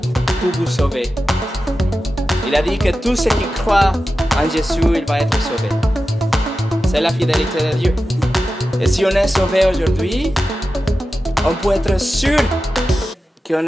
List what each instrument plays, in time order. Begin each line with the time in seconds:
0.03 analog synth bass B2, closed hi-hat
0.16 analog synth bass B2, synth arpeggio sound B3, kick, clap, closed hi-hat
0.28 analog synth bass B1, synth arpeggio sound F#3, kick, clap, closed hi-hat
0.41 synth arpeggio sound A3, closed hi-hat
0.54 analog synth bass B2, closed hi-hat
0.66 analog synth bass B2, synth arpeggio sound B3, closed hi-hat
0.79 analog synth bass F#2, synth arpeggio sound F#3, kick, closed hi-hat
0.92 synth arpeggio sound A3, closed hi-hat
1.04 analog synth bass F#1, closed hi-hat
1.17 analog synth bass F#1, synth arpeggio sound C#4, closed hi-hat
1.29 analog synth bass F#2, synth arpeggio sound F#3, kick, clap, closed hi-hat
1.42 synth arpeggio sound A3, closed hi-hat
1.54 analog synth bass F#1, closed hi-hat
1.67 analog synth bass F#1, synth arpeggio sound C#4, closed hi-hat
1.80 analog synth bass F#2, synth arpeggio sound F#3, kick, closed hi-hat
1.92 synth arpeggio sound A3, closed hi-hat
2.05 analog synth bass F#1, closed hi-hat
2.17 analog synth bass F#1, synth arpeggio sound C#4, closed hi-hat
2.30 analog synth bass F#2, synth arpeggio sound F#3, kick, clap, closed hi-hat
2.43 synth arpeggio sound A3, closed hi-hat
2.55 analog synth bass F#1, closed hi-hat
2.68 analog synth bass F#1, synth arpeggio sound C#4, closed hi-hat
2.81 analog synth bass E2, synth arpeggio sound G#3, kick, closed hi-hat
2.93 synth arpeggio sound B3, closed hi-hat
3.06 analog synth bass E1, closed hi-hat
3.18 analog synth bass E1, synth arpeggio sound E4, closed hi-hat
3.31 analog synth bass E2, synth arpeggio sound G#3, kick, clap, closed hi-hat
3.44 synth arpeggio sound B3, closed hi-hat
3.56 analog synth bass E1, closed hi-hat
3.69 analog synth bass E1, synth arpeggio sound E4, closed hi-hat
3.81 analog synth bass E2, synth arpeggio sound G#3, kick, closed hi-hat
3.94 synth arpeggio sound B3, closed hi-hat
4.07 analog synth bass E1, closed hi-hat
4.19 analog synth bass E1, synth arpeggio sound E4, kick, clap, closed hi-hat
4.32 analog synth bass E2, synth arpeggio sound G#3, kick, clap, closed hi-hat
4.45 synth arpeggio sound B3, closed hi-hat
4.57 analog synth bass E1, closed hi-hat
4.70 analog synth bass E1, synth arpeggio sound E4, closed hi-hat
4.82 analog synth bass A1, synth arpeggio sound A3, kick, closed hi-hat
4.95 synth arpeggio sound C#4, closed hi-hat
5.07 analog synth bass A2, closed hi-hat
5.20 analog synth bass A2, synth arpeggio sound E4, closed hi-hat
5.33 analog synth bass A1, synth arpeggio sound A3, kick, clap, closed hi-hat
5.45 synth arpeggio sound C#4, closed hi-hat
5.58 analog synth bass A2, closed hi-hat
5.71 analog synth bass A2, synth arpeggio sound E4, closed hi-hat
5.83 analog synth bass A1, synth arpeggio sound A3, kick, closed hi-hat
5.96 synth arpeggio sound C#4, closed hi-hat
6.08 analog synth bass A2, closed hi-hat
6.21 analog synth bass A2, synth arpeggio sound E4, closed hi-hat
6.33 analog synth bass A1, synth arpeggio sound A3, kick, clap, closed hi-hat
6.46 synth arpeggio sound C#4, closed hi-hat
6.59 analog synth bass A2, closed hi-hat
6.71 analog synth bass A2, synth arpeggio sound E4, closed hi-hat
6.84 analog synth bass B1, synth arpeggio sound F#3, kick, closed hi-hat
6.97 synth arpeggio sound A3, closed hi-hat
7.09 analog synth bass B2, closed hi-hat
7.22 analog synth bass B2, synth arpeggio sound B3, closed hi-hat
7.34 analog synth bass B1, synth arpeggio sound F#3, kick, clap, closed hi-hat
7.47 synth arpeggio sound A3, closed hi-hat
7.59 analog synth bass B2, closed hi-hat
7.72 analog synth bass B2, synth arpeggio sound B3, closed hi-hat
7.85 analog synth bass B1, synth arpeggio sound F#3, kick, closed hi-hat
7.97 synth arpeggio sound A3, closed hi-hat
8.10 analog synth bass B2, closed hi-hat
8.23 analog synth bass B2, synth arpeggio sound B3, kick, clap, closed hi-hat
8.35 analog synth bass B1, synth arpeggio sound F#3, kick, clap, closed hi-hat
8.48 synth arpeggio sound A3, closed hi-hat
8.61 analog synth bass B2, closed hi-hat
8.73 analog synth bass B2, synth arpeggio sound B3, closed hi-hat
8.86 analog synth bass F#2, synth arpeggio sound F#3, kick, closed hi-hat
8.98 synth arpeggio sound A3, closed hi-hat
9.11 analog synth bass F#1, closed hi-hat
9.23 analog synth bass F#1, synth arpeggio sound C#4, closed hi-hat
9.36 analog synth bass F#2, synth arpeggio sound F#3, kick, clap, closed hi-hat
9.49 synth arpeggio sound A3, closed hi-hat
9.61 analog synth bass F#1, closed hi-hat
9.74 analog synth bass F#1, synth arpeggio sound C#4, closed hi-hat
9.87 analog synth bass F#2, synth arpeggio sound F#3, kick, closed hi-hat
9.99 synth arpeggio sound A3, closed hi-hat
10.12 analog synth bass F#1, closed hi-hat
10.24 analog synth bass F#1, synth arpeggio sound C#4, closed hi-hat
10.37 analog synth bass F#2, synth arpeggio sound F#3, kick, clap, closed hi-hat
10.49 synth arpeggio sound A3, closed hi-hat
10.62 analog synth bass F#1, closed hi-hat
10.75 analog synth bass F#1, synth arpeggio sound C#4, closed hi-hat
10.87 analog synth bass E2, synth arpeggio sound G#3, kick, closed hi-hat
11.00 synth arpeggio sound B3, closed hi-hat
11.12 analog synth bass E1, closed hi-hat
11.25 analog synth bass E1, synth arpeggio sound E4, closed hi-hat
11.38 analog synth bass E2, synth arpeggio sound G#3, kick, clap, closed hi-hat
11.50 synth arpeggio sound B3, closed hi-hat
11.63 analog synth bass E1, closed hi-hat
11.75 analog synth bass E1, synth arpeggio sound E4, closed hi-hat
11.88 analog synth bass E2, synth arpeggio sound G#3, kick, closed hi-hat
12.01 synth arpeggio sound B3, closed hi-hat
12.13 analog synth bass E1, closed hi-hat
12.26 analog synth bass E1, synth arpeggio sound G#3, kick, clap, closed hi-hat
12.39 analog synth bass E2, synth arpeggio sound G#4, kick, clap, closed hi-hat
12.51 synth arpeggio sound E4, closed hi-hat
12.64 analog synth bass E1, closed hi-hat
12.76 analog synth bass E1, synth arpeggio sound B3, clap, closed hi-hat
12.89 analog synth bass B1, synth arpeggio sound F#3, kick, closed hi-hat, crash, tambourine
13.02 synth arpeggio sound A3, closed hi-hat